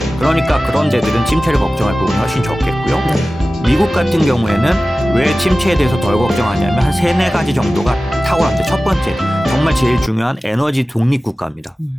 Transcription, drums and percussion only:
0.24 closed hi-hat medium
0.50 kick loud
0.50 closed hi-hat medium
0.76 closed hi-hat medium
1.02 snare loud
1.02 closed hi-hat medium
1.29 kick medium
1.29 closed hi-hat medium
1.42 closed hi-hat medium
1.54 kick medium
1.54 closed hi-hat medium
1.81 closed hi-hat medium
2.07 snare loud
2.07 closed hi-hat medium
2.34 closed hi-hat medium
2.60 kick loud
2.60 closed hi-hat medium
2.87 closed hi-hat medium
3.14 snare loud
3.14 closed hi-hat medium
3.40 kick medium
3.40 closed hi-hat medium
3.53 closed hi-hat medium
3.67 kick loud
3.67 closed hi-hat medium
3.93 closed hi-hat soft
4.07 closed hi-hat medium
4.20 snare loud
4.20 closed hi-hat medium
4.46 closed hi-hat medium
4.72 kick loud
4.72 closed hi-hat medium
4.98 closed hi-hat medium
5.25 snare loud
5.25 closed hi-hat medium
5.50 kick medium
5.50 closed hi-hat medium
5.64 closed hi-hat medium
5.76 kick loud
5.76 closed hi-hat medium
6.03 closed hi-hat medium
6.29 snare loud
6.29 closed hi-hat medium
6.56 closed hi-hat medium
6.81 kick loud
6.81 closed hi-hat medium
7.08 closed hi-hat medium
7.33 snare loud
7.33 closed hi-hat medium
7.61 snare medium
7.74 snare medium
7.86 kick loud
7.86 closed hi-hat medium
8.13 closed hi-hat medium
8.25 closed hi-hat medium
8.39 snare loud
8.39 closed hi-hat medium
8.66 closed hi-hat medium
8.92 kick loud
8.92 closed hi-hat medium
9.19 closed hi-hat medium
9.45 snare loud
9.45 closed hi-hat medium
9.71 kick medium
9.71 closed hi-hat medium
9.84 closed hi-hat medium
9.98 kick loud
9.98 closed hi-hat medium

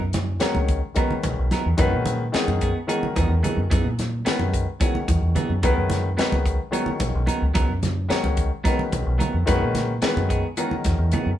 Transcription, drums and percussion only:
0.13 snare soft
0.13 closed hi-hat medium
0.13 high conga medium
0.13 low conga medium
0.40 snare medium
0.40 closed hi-hat medium
0.55 muted conga medium
0.55 high conga medium
0.55 low conga medium
0.68 kick medium
0.68 closed hi-hat medium
0.96 kick medium
0.96 closed hi-hat medium
1.11 high conga medium
1.11 low conga medium
1.24 kick medium
1.24 closed hi-hat medium
1.24 muted conga medium
1.24 low conga soft
1.51 snare soft
1.51 closed hi-hat medium
1.51 high conga medium
1.78 kick loud
1.78 closed hi-hat medium
1.78 muted conga medium
2.06 closed hi-hat medium
2.06 high conga medium
2.06 low conga medium
2.34 snare loud
2.34 closed hi-hat medium
2.48 muted conga medium
2.48 high conga medium
2.61 kick medium
2.61 closed hi-hat medium
2.89 closed hi-hat medium
3.03 high conga medium
3.03 low conga medium
3.16 kick medium
3.16 closed hi-hat medium
3.16 muted conga medium
3.16 low conga soft
3.44 closed hi-hat medium
3.44 high conga medium
3.44 low conga medium
3.71 kick loud
3.71 closed hi-hat medium
3.71 muted conga medium
3.71 low conga soft
3.99 snare soft
3.99 closed hi-hat medium
3.99 high conga medium
4.13 low conga soft
4.26 snare medium
4.26 closed hi-hat medium
4.39 muted conga medium
4.39 high conga medium
4.39 low conga medium
4.53 kick medium
4.53 closed hi-hat medium
4.53 low conga soft
4.81 kick loud
4.81 closed hi-hat medium
4.95 high conga medium
4.95 low conga medium
5.08 kick medium
5.08 closed hi-hat medium
5.08 muted conga medium
5.08 low conga soft
5.22 low conga soft
5.36 closed hi-hat medium
5.36 high conga medium
5.36 low conga medium
5.50 low conga soft
5.63 kick loud
5.63 closed hi-hat medium
5.63 muted conga medium
5.90 snare soft
5.90 closed hi-hat medium
5.90 high conga medium
5.90 low conga medium
6.18 snare loud
6.18 closed hi-hat medium
6.32 muted conga medium
6.32 high conga medium
6.32 low conga medium
6.46 kick medium
6.46 closed hi-hat medium
6.73 closed hi-hat medium
6.86 high conga medium
6.86 low conga medium
7.00 kick medium
7.00 closed hi-hat medium
7.00 muted conga medium
7.00 low conga soft
7.27 closed hi-hat medium
7.27 high conga medium
7.55 kick loud
7.55 closed hi-hat medium
7.55 muted conga medium
7.83 snare soft
7.83 closed hi-hat medium
7.83 high conga medium
7.83 low conga medium
8.10 snare medium
8.10 closed hi-hat medium
8.24 muted conga medium
8.24 high conga medium
8.24 low conga medium
8.37 kick medium
8.37 closed hi-hat medium
8.65 kick loud
8.65 snare soft
8.65 closed hi-hat medium
8.79 high conga medium
8.79 low conga medium
8.92 kick medium
8.92 closed hi-hat medium
8.92 muted conga medium
8.92 low conga soft
9.20 closed hi-hat medium
9.20 high conga medium
9.20 low conga medium
9.47 kick loud
9.47 closed hi-hat medium
9.47 muted conga medium
9.75 snare soft
9.75 closed hi-hat medium
9.75 high conga medium
9.75 low conga medium
10.02 snare loud
10.02 closed hi-hat medium
10.17 muted conga medium
10.17 high conga medium
10.17 low conga medium
10.30 kick medium
10.30 closed hi-hat medium
10.57 closed hi-hat medium
10.71 high conga medium
10.71 low conga medium
10.84 kick medium
10.84 snare soft
10.84 closed hi-hat medium
10.84 muted conga medium
10.84 low conga soft
11.12 closed hi-hat medium
11.12 high conga medium
11.12 low conga medium

